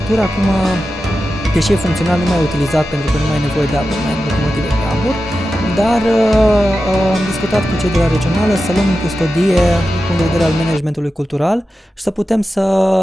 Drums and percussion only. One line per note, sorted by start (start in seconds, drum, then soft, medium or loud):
0.44 floor tom medium
0.64 snare medium
1.04 floor tom medium
1.04 mid tom medium
1.45 kick loud
1.66 floor tom medium
1.86 mid tom medium
2.06 mid tom medium
2.27 snare medium
2.27 floor tom medium
3.08 kick medium
3.08 floor tom medium
3.08 crash medium
3.69 floor tom medium
3.90 snare medium
4.30 floor tom medium
4.30 mid tom medium
4.71 kick loud
4.91 floor tom medium
5.32 mid tom medium
5.52 floor tom medium
5.52 mid tom medium
6.33 kick loud
6.33 floor tom medium
6.94 floor tom medium
7.14 snare medium
7.54 floor tom medium
7.54 mid tom medium
7.95 kick loud
8.15 floor tom medium
8.35 mid tom medium
8.56 mid tom medium
8.76 snare medium
8.76 floor tom medium
9.57 kick loud
9.57 floor tom medium
9.57 crash medium
10.19 floor tom medium
10.39 snare medium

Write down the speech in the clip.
acum deși e funcțional, nu mai e utilizat pentru că nu mai e nevoie de apă, nu mai e locomotive pe abur, dar uh, uh, am discutat cu cei de la regională să luăm în custodie din punct de vedere al managementului cultural și să putem să,